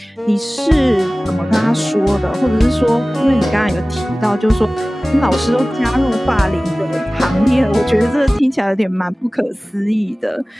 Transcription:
0.18 tenor saxophone A#3
0.58 tenor saxophone C#4
0.70 fingered electric bass D#2, analog synth pad D#3 C#4 F#4, tenor saxophone F#4, kick, closed hi-hat
0.98 grand piano F#4, snare, closed hi-hat
1.24 fingered electric bass F#2, grand piano C#4, closed hi-hat
1.53 tenor saxophone D#4, snare, closed hi-hat
1.66 fingered electric bass D#3
1.79 grand piano D#4, closed hi-hat
2.07 fingered electric bass C#2, tenor saxophone F#4, snare, closed hi-hat
2.33 grand piano C#4, closed hi-hat
2.46 fingered electric bass D#2
2.58 fingered electric bass D#2, analog synth pad G#3 B3 F#4, grand piano D#4, tenor saxophone D#4, kick, closed hi-hat
2.87 fingered electric bass D#3, closed hi-hat
3.14 tenor saxophone C#4, grand piano F#4, closed hi-hat
3.28 fingered electric bass D#2
3.41 tenor saxophone B3, grand piano D#4, snare, closed hi-hat
3.68 fingered electric bass D#2, closed hi-hat
3.96 grand piano F#4, closed hi-hat
4.09 fingered electric bass B2
4.23 grand piano F#4, closed hi-hat
4.48 fingered electric bass D#2, analog synth pad D#3 A#3 C#4, tenor saxophone F#4, kick, closed hi-hat
4.76 grand piano F#4, closed hi-hat
5.03 fingered electric bass D#2, grand piano C#4, tenor saxophone D#4, closed hi-hat
5.31 tenor saxophone G#4, snare, closed hi-hat
5.44 fingered electric bass D#3
5.58 grand piano D#4, closed hi-hat
5.72 tenor saxophone F#4
5.84 fingered electric bass A#1, closed hi-hat
6.12 grand piano C#4, closed hi-hat
6.25 fingered electric bass D#2
6.38 fingered electric bass D#2, analog synth pad C#3 B3 G#4 E5, tenor saxophone E4, grand piano D#5, kick, closed hi-hat
6.65 fingered electric bass D#3, closed hi-hat
6.92 grand piano E4, closed hi-hat
7.06 fingered electric bass G#1
7.20 grand piano C#4, tenor saxophone C#4, snare, closed hi-hat
7.46 fingered electric bass D#2, closed hi-hat
7.74 tenor saxophone B3, grand piano E4, closed hi-hat
7.87 fingered electric bass E2
8.01 grand piano E4, closed hi-hat
8.27 fingered electric bass D#2, analog synth pad D#3 C#4 F#4, tenor saxophone G#4, kick, closed hi-hat

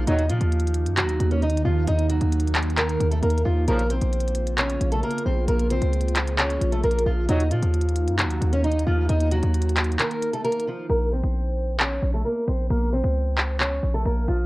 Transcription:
Already playing: ambient pad A#3
0.07 808-style bass D#2, brass ensemble A#2 D#3 F#3, ambient pad D#3 D#4, steel-string acoustic guitar D#4 D#5, closed hi-hat
0.18 closed hi-hat
0.29 808-style bass A#2, steel-string acoustic guitar F3 F4, closed hi-hat
0.41 808-style bass D#2, closed hi-hat
0.52 closed hi-hat
0.60 closed hi-hat
0.67 closed hi-hat
0.74 closed hi-hat
0.86 808-style bass F#2, closed hi-hat
0.97 steel-string acoustic guitar F#3 F#4, clap, closed hi-hat
1.03 808-style bass D#2
1.09 closed hi-hat
1.20 808-style bass D#2, closed hi-hat
1.31 steel-string acoustic guitar C#4 C#5, closed hi-hat
1.42 steel-string acoustic guitar D#4 D#5, closed hi-hat
1.50 closed hi-hat
1.57 closed hi-hat
1.65 808-style bass D#2, steel-string acoustic guitar F3 F4
1.87 808-style bass D#2, steel-string acoustic guitar D#4 D#5, closed hi-hat
1.99 closed hi-hat
2.10 steel-string acoustic guitar F#3 F#4, closed hi-hat
2.21 808-style bass D#2, closed hi-hat
2.32 closed hi-hat
2.40 closed hi-hat
2.48 closed hi-hat
2.55 clap, closed hi-hat, open hi-hat
2.63 closed hi-hat
2.70 closed hi-hat
2.78 steel-string acoustic guitar A#3 A#4, clap, closed hi-hat
2.89 closed hi-hat
3.00 808-style bass D#2, closed hi-hat
3.11 steel-string acoustic guitar A3 A4, closed hi-hat
3.23 808-style bass D#2, steel-string acoustic guitar A#3 A#4, closed hi-hat
3.30 closed hi-hat
3.38 closed hi-hat
3.45 808-style bass D#2, steel-string acoustic guitar F3 F4
3.68 808-style bass A#1, brass ensemble A#2 C#3 F3, ambient pad C#3 F4, steel-string acoustic guitar A#3 A#4, closed hi-hat
3.79 closed hi-hat
3.90 steel-string acoustic guitar C4 C5, closed hi-hat
4.01 808-style bass A#1, closed hi-hat
4.13 closed hi-hat
4.20 closed hi-hat
4.28 closed hi-hat
4.35 closed hi-hat
4.47 closed hi-hat
4.58 steel-string acoustic guitar C#4 C#5, clap, closed hi-hat
4.70 closed hi-hat
4.81 808-style bass A#1, closed hi-hat
4.92 steel-string acoustic guitar A3 A4, closed hi-hat
5.03 steel-string acoustic guitar A#3 A#4, closed hi-hat
5.11 closed hi-hat
5.18 closed hi-hat
5.26 808-style bass A#1, steel-string acoustic guitar C4 C5
5.48 808-style bass A#1, steel-string acoustic guitar A#3 A#4, closed hi-hat
5.60 closed hi-hat
5.71 steel-string acoustic guitar C4 C5, closed hi-hat
5.82 808-style bass C#2, closed hi-hat
5.93 closed hi-hat
6.01 closed hi-hat
6.08 closed hi-hat
6.16 clap, closed hi-hat
6.27 closed hi-hat
6.38 steel-string acoustic guitar C#4 C#5, clap, closed hi-hat
6.50 closed hi-hat
6.61 808-style bass A#1, closed hi-hat
6.72 steel-string acoustic guitar A3 A4, closed hi-hat
6.84 808-style bass A#1, steel-string acoustic guitar A#3 A#4, closed hi-hat
6.91 closed hi-hat
6.99 closed hi-hat
7.06 808-style bass A#1, steel-string acoustic guitar F3 F4
7.29 808-style bass D#2, brass ensemble A#2 D#3 F#3, ambient pad D#3 A#3 D#4, steel-string acoustic guitar D#4 D#5, closed hi-hat
7.40 closed hi-hat
7.51 808-style bass A#2, steel-string acoustic guitar F3 F4, closed hi-hat
7.63 808-style bass D#2, closed hi-hat
7.74 closed hi-hat
7.81 closed hi-hat
7.89 closed hi-hat
7.96 closed hi-hat
8.08 808-style bass F#2, closed hi-hat
8.19 steel-string acoustic guitar F#3 F#4, clap, closed hi-hat
8.25 808-style bass D#2
8.31 closed hi-hat
8.41 808-style bass D#2, closed hi-hat
8.53 steel-string acoustic guitar C#4 C#5, closed hi-hat
8.64 steel-string acoustic guitar D#4 D#5, closed hi-hat
8.72 closed hi-hat
8.79 closed hi-hat
8.86 808-style bass D#2, steel-string acoustic guitar F3 F4
9.09 808-style bass D#2, steel-string acoustic guitar D#4 D#5, closed hi-hat
9.20 closed hi-hat
9.32 steel-string acoustic guitar F#3 F#4, closed hi-hat
9.43 808-style bass D#2, closed hi-hat
9.54 closed hi-hat
9.62 closed hi-hat
9.69 closed hi-hat
9.76 clap, closed hi-hat, open hi-hat
9.84 closed hi-hat
9.92 closed hi-hat
9.99 steel-string acoustic guitar A#3 A#4, clap, closed hi-hat
10.11 closed hi-hat
10.22 closed hi-hat
10.33 steel-string acoustic guitar A3 A4, closed hi-hat
10.44 steel-string acoustic guitar A#3 A#4, closed hi-hat
10.52 closed hi-hat
10.60 closed hi-hat
10.67 steel-string acoustic guitar F3 F4
10.90 808-style bass A#1, steel-string acoustic guitar A#3 A#4
11.12 steel-string acoustic guitar C4 C5
11.23 808-style bass A#1
11.80 steel-string acoustic guitar C#4 C#5, clap
12.02 808-style bass A#1
12.14 steel-string acoustic guitar A3 A4
12.25 steel-string acoustic guitar A#3 A#4
12.48 808-style bass A#1, steel-string acoustic guitar C4 C5
12.70 808-style bass A#1, steel-string acoustic guitar A#3 A#4
12.93 steel-string acoustic guitar C4 C5
13.04 808-style bass C#2
13.38 clap
13.60 steel-string acoustic guitar C#4 C#5, clap
13.83 808-style bass A#1
13.94 steel-string acoustic guitar A3 A4
14.05 808-style bass A#1, steel-string acoustic guitar A#3 A#4
14.28 808-style bass A#1, steel-string acoustic guitar F3 F4

